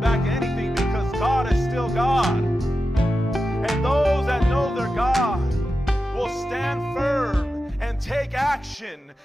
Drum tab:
CC |--------|--------|x-------|
TB |-x-x-x-x|-x-x-x-x|--------|
CP |--x---x-|--x---x-|--------|
BD |o---o---|o---o---|o---o---|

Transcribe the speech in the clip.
back in anything because God is still God. And those that know their God, will stand firm and take action